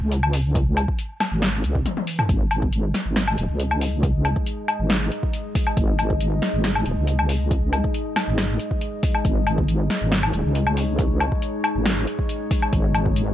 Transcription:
0.01 wobble bass C#2
0.12 closed hi-hat
0.23 low woodblock
0.33 open hi-hat
0.55 kick, closed hi-hat
0.77 closed hi-hat, low woodblock
0.88 kick
0.99 closed hi-hat
1.20 snare, open hi-hat, low woodblock
1.32 wobble bass G#1
1.42 snare, closed hi-hat
1.64 wobble bass C#2, closed hi-hat
1.75 kick
1.86 closed hi-hat, high tom
1.97 high tom
2.07 open hi-hat
2.19 mid tom, low woodblock
2.29 wobble bass G#1, ambient pad G#3 D#4 D#5, kick, closed hi-hat
2.51 closed hi-hat, low woodblock
2.62 kick
2.73 closed hi-hat
2.94 snare, closed hi-hat
3.06 wobble bass G#1
3.16 snare, closed hi-hat
3.28 low woodblock
3.38 wobble bass D#1, closed hi-hat
3.49 wobble bass C#2
3.60 closed hi-hat
3.71 low woodblock
3.81 open hi-hat
4.03 kick, closed hi-hat
4.25 closed hi-hat, low woodblock
4.36 kick
4.46 closed hi-hat
4.68 closed hi-hat, low woodblock
4.79 wobble bass G#1
4.90 snare, closed hi-hat
5.12 closed hi-hat
5.23 kick
5.33 closed hi-hat
5.55 kick, open hi-hat
5.67 low woodblock
5.77 wobble bass G#1, kick, closed hi-hat
5.99 closed hi-hat, low woodblock
6.10 kick
6.20 closed hi-hat
6.42 snare, closed hi-hat
6.54 wobble bass G#1
6.64 snare, closed hi-hat
6.75 low woodblock
6.86 wobble bass D#1, closed hi-hat
6.97 wobble bass C#2
7.07 closed hi-hat
7.19 low woodblock
7.29 open hi-hat
7.51 kick, closed hi-hat
7.73 closed hi-hat, low woodblock
7.84 kick
7.94 closed hi-hat
8.16 snare, closed hi-hat, low woodblock
8.28 wobble bass G#1
8.38 snare, closed hi-hat
8.60 closed hi-hat
8.71 kick
8.81 closed hi-hat
9.03 kick, open hi-hat
9.14 low woodblock
9.25 wobble bass G#1, ambient pad C#5, kick, closed hi-hat
9.47 closed hi-hat, low woodblock
9.58 kick
9.68 closed hi-hat
9.90 snare, closed hi-hat
10.01 wobble bass G#1
10.12 snare, closed hi-hat
10.23 low woodblock
10.33 wobble bass D#1, closed hi-hat
10.45 wobble bass C#2
10.55 closed hi-hat
10.67 low woodblock
10.77 open hi-hat
10.99 kick, closed hi-hat
11.20 closed hi-hat, low woodblock
11.32 kick
11.42 closed hi-hat
11.64 closed hi-hat, low woodblock
11.75 wobble bass G#1
11.86 snare, closed hi-hat
12.07 closed hi-hat
12.19 kick
12.29 closed hi-hat
12.51 kick, open hi-hat
12.62 low woodblock
12.73 wobble bass G#1, kick, closed hi-hat
12.94 closed hi-hat, low woodblock
13.06 kick
13.16 closed hi-hat

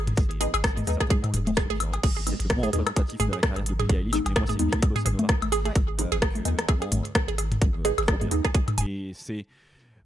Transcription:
Already playing: sub bass G#1
0.07 closed hi-hat, mid tom
0.17 sub bass G#1, kick, closed hi-hat
0.31 closed hi-hat
0.41 synth stab G#3 B3 D#4, synth arpeggio sound G#4, open hi-hat
0.54 sub bass G#1, synth arpeggio sound G#4, open hi-hat, high woodblock
0.64 kick, cross-stick, closed hi-hat, cowbell
0.77 mid tom, open hi-hat, high conga
0.87 sub bass D#2, synth stab G#3 B3 D#4, open hi-hat
1.00 synth arpeggio sound G#4, kick, cross-stick, closed hi-hat
1.10 synth arpeggio sound G#4, kick, closed hi-hat
1.24 closed hi-hat, mid tom, high woodblock
1.34 sub bass D#1, mid tom, open hi-hat
1.47 closed hi-hat, high conga
1.57 synth arpeggio sound G#4, kick, cross-stick, closed hi-hat
1.70 sub bass G#1, synth arpeggio sound G#4, closed hi-hat, high conga
1.80 open hi-hat, high woodblock
1.94 closed hi-hat, cowbell
2.03 sub bass G#1, synth arpeggio sound G#4, kick, closed hi-hat, crash
2.17 synth arpeggio sound G#4
2.27 synth stab G#3 B3 D#4, open hi-hat, high woodblock
2.40 sub bass G#1, closed hi-hat
2.50 kick, cross-stick, closed hi-hat
2.63 synth arpeggio sound G#4, open hi-hat, high conga
2.73 sub bass D#2, synth stab G#3 B3 D#4, synth arpeggio sound G#4, open hi-hat
2.87 cross-stick, closed hi-hat, high woodblock
2.96 kick, closed hi-hat, cowbell
3.10 closed hi-hat
3.20 sub bass G#1, synth arpeggio sound G#4, mid tom, open hi-hat, high conga
3.33 synth arpeggio sound G#4, closed hi-hat
3.43 kick, cross-stick, closed hi-hat
3.56 sub bass G#1, closed hi-hat, high woodblock
3.66 open hi-hat
3.79 synth arpeggio sound G#4, closed hi-hat, mid tom
3.89 sub bass G#1, synth arpeggio sound G#4, kick, closed hi-hat
4.13 synth stab G#3 B3 D#4, open hi-hat, high woodblock
4.26 sub bass G#1, closed hi-hat, cowbell
4.36 synth arpeggio sound G#4, kick, cross-stick, closed hi-hat
4.49 synth arpeggio sound G#4, mid tom, open hi-hat, high conga
4.59 sub bass D#2, synth stab G#3 B3 D#4, open hi-hat
4.73 kick, cross-stick, closed hi-hat
4.82 kick, closed hi-hat, high woodblock
4.96 synth arpeggio sound G#4, closed hi-hat, mid tom
5.06 sub bass G#1, synth arpeggio sound G#4, mid tom, open hi-hat
5.19 closed hi-hat, high conga
5.29 kick, cross-stick, closed hi-hat
5.42 sub bass G#1, closed hi-hat, high conga, high woodblock
5.52 synth arpeggio sound G#4, open hi-hat, cowbell
5.65 synth arpeggio sound G#4, closed hi-hat
5.75 sub bass G#1, kick, closed hi-hat
5.99 synth stab G#3 B3 D#4, open hi-hat
6.12 sub bass G#1, synth arpeggio sound G#4, closed hi-hat, high woodblock
6.22 synth arpeggio sound G#4, kick, cross-stick, closed hi-hat
6.35 open hi-hat, high conga
6.45 sub bass D#2, synth stab G#3 B3 D#4, open hi-hat
6.59 cross-stick, closed hi-hat
6.68 synth arpeggio sound G#4, kick, closed hi-hat, high woodblock
6.82 synth arpeggio sound G#4, closed hi-hat, cowbell
6.92 sub bass G#1, mid tom, open hi-hat, high conga
7.05 closed hi-hat
7.15 kick, cross-stick, closed hi-hat
7.28 sub bass G#1, synth arpeggio sound G#4, closed hi-hat
7.38 synth arpeggio sound G#4, open hi-hat, high woodblock
7.52 closed hi-hat, mid tom
7.62 sub bass G#1, kick, closed hi-hat
7.85 synth stab G#3 B3 D#4, synth arpeggio sound G#4, open hi-hat
7.98 sub bass G#1, synth arpeggio sound G#4, closed hi-hat, high woodblock
8.08 kick, cross-stick, closed hi-hat, cowbell
8.21 mid tom, open hi-hat, high conga
8.31 sub bass D#2, synth stab G#3 B3 D#4, open hi-hat
8.45 synth arpeggio sound G#4, kick, cross-stick, closed hi-hat
8.55 synth arpeggio sound G#4, kick, closed hi-hat
8.68 closed hi-hat, mid tom, high woodblock
8.78 sub bass D#1, synth arpeggio sound G#5, mid tom, open hi-hat

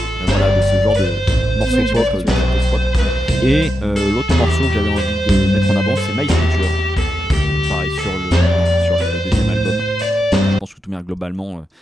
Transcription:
Already playing: fingered electric bass A1, lead electric guitar A4
0.27 fingered electric bass G1, lead electric guitar D5, snare, closed hi-hat
0.62 closed hi-hat
0.94 lead electric guitar C5, closed hi-hat
1.27 fingered electric bass A1, kick, closed hi-hat
1.61 closed hi-hat
1.95 lead electric guitar D5, closed hi-hat
2.27 fingered electric bass B1, lead electric guitar C5, snare, closed hi-hat
2.61 closed hi-hat
2.94 kick, snare, closed hi-hat
2.99 lead electric guitar C5
3.28 fingered electric bass C2, kick, closed hi-hat
3.62 closed hi-hat
3.96 lead electric guitar A4, closed hi-hat
4.29 fingered electric bass E2, lead electric guitar G4, snare, closed hi-hat
4.63 closed hi-hat
4.96 lead electric guitar C5, closed hi-hat
5.29 fingered electric bass G2, kick, closed hi-hat
5.63 closed hi-hat
5.95 lead electric guitar A4, closed hi-hat
6.29 fingered electric bass E2, lead electric guitar G4, snare, closed hi-hat
6.63 closed hi-hat
6.97 lead electric guitar A4, kick, closed hi-hat
7.30 fingered electric bass D2, lead electric guitar G4, kick, closed hi-hat
7.63 closed hi-hat
7.98 lead electric guitar A4, closed hi-hat
8.31 fingered electric bass F2, lead electric guitar D5, snare, closed hi-hat
8.65 closed hi-hat
8.98 lead electric guitar C5, closed hi-hat
9.32 fingered electric bass A2, kick, closed hi-hat
9.65 closed hi-hat
9.99 lead electric guitar D5, closed hi-hat
10.32 fingered electric bass G2, lead electric guitar C5, snare, closed hi-hat

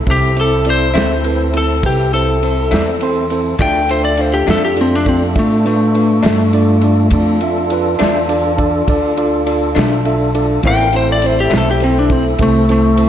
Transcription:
0.07 upright bass C2, tonewheel organ C4 E4 A4, tine electric piano C4 E4 A4 C5, kick, ride
0.11 lead electric guitar G4
0.36 tine electric piano C4 E4 A4 C5, ride
0.41 lead electric guitar A4
0.65 tine electric piano C4 E4 A4 D5, ride
0.70 lead electric guitar C5
0.94 upright bass D2, clean electric guitar A2 E3 C4 E4, tine electric piano C4 E4 A4 C5, snare, ride
1.24 tine electric piano C4 E4 A4 B4, ride
1.53 tine electric piano C4 E4 A4 C5, ride
1.57 lead electric guitar A4
1.83 upright bass C2, tine electric piano C4 E4 A4 B4, lead electric guitar G4, kick, ride
2.13 tine electric piano C4 E4 A4 C5, lead electric guitar A4, ride
2.43 tine electric piano C4 E4 A4 C5, ride
2.71 upright bass E2, clean electric guitar A2 E3 C4 E4, tine electric piano C4 E4 A4 D5, snare, ride
3.01 tine electric piano C4 E4 A4 C5 C6, ride
3.30 tine electric piano C4 E4 A4 C5, ride
3.59 upright bass D2, clean electric guitar D3 F3 A3 D4, tonewheel organ A3 D4 F4 A4, tine electric piano D4 F4 A4 D5, lead electric guitar G5, kick, ride
3.89 tine electric piano D4 F4 A4 E5, lead electric guitar C5, ride
4.05 lead electric guitar D5
4.17 tine electric piano D4 F4 A4 F5, lead electric guitar C5, ride
4.34 lead electric guitar G4
4.46 upright bass F2, clean electric guitar D3 F3 A3 D4, tine electric piano D4 F4 A4 D5, snare, ride
4.51 lead electric guitar A4
4.65 lead electric guitar G4
4.76 tine electric piano D4 F4 A4 D5, ride
4.81 lead electric guitar C4
4.95 lead electric guitar D4
5.06 lead electric guitar C4, tine electric piano D4 F4 A4 D5, kick, ride
5.36 upright bass A2, lead electric guitar A3, tine electric piano D4 F4 A4 E5, kick, ride
5.65 lead electric guitar A3, tine electric piano D4 F4 A4 B4, ride
5.94 tine electric piano D4 F4 A4 B4, ride
6.23 upright bass G2, clean electric guitar D3 F3 A3 D4, tine electric piano D4 F4 A4 D5, snare, ride
6.53 tine electric piano D4 F4 A4 D5, ride
6.81 tine electric piano D4 F4 A4 D5, ride
7.10 upright bass F2, tine electric piano D4 F4 A4 D5, tonewheel organ D4 F4 A4, kick, ride
7.41 tine electric piano D4 F4 A4 E5, ride
7.70 tine electric piano D4 F4 A4 B4, ride
7.99 upright bass E2, clean electric guitar D3 F3 A3 D4, tine electric piano D4 F4 A4 D5, snare, ride
8.28 tine electric piano D4 F4 A4 D5, ride
8.57 tine electric piano D4 F4 A4 D5, kick, ride
8.88 upright bass D2, tine electric piano D4 F4 A4 D5, kick, ride
9.17 tine electric piano D4 F4 A4 D5, ride
9.46 tine electric piano D4 F4 A4 D5, ride
9.75 upright bass B1, clean electric guitar D3 F3 A3 D4, tine electric piano D4 F4 A4 D5, ride
9.79 snare
10.05 tine electric piano D4 F4 A4 E5, ride
10.35 tine electric piano D4 F4 A4 D5, ride
10.63 upright bass A1, clean electric guitar A2 E3 C4 E4, tonewheel organ A#3 C#4 F4 A#4, tine electric piano C4 E4 A4 C5, kick, ride
10.67 lead electric guitar G5
10.93 tonewheel organ A3 C4 E4 A4, tine electric piano C4 E4 A4 C5, lead electric guitar C5, ride
11.12 lead electric guitar D5
11.22 tine electric piano C4 E4 A4 C5, ride
11.26 lead electric guitar C5
11.40 lead electric guitar G4
11.50 upright bass B1, clean electric guitar A2 E3 C4 E4, tine electric piano C4 E4 A4 C5, snare, ride
11.57 lead electric guitar A4
11.71 lead electric guitar G4
11.80 tine electric piano C4 E4 A4 C5, lead electric guitar C4, ride
11.99 lead electric guitar D4
12.10 tine electric piano C4 E4 A4 C5, lead electric guitar C4, kick, ride
12.39 upright bass C2, lead electric guitar A3, tine electric piano C4 E4 A4 C5, kick, ride
12.69 lead electric guitar A3, tine electric piano C4 E4 A4 C5, ride
12.97 tine electric piano C4 E4 A4 C5, ride

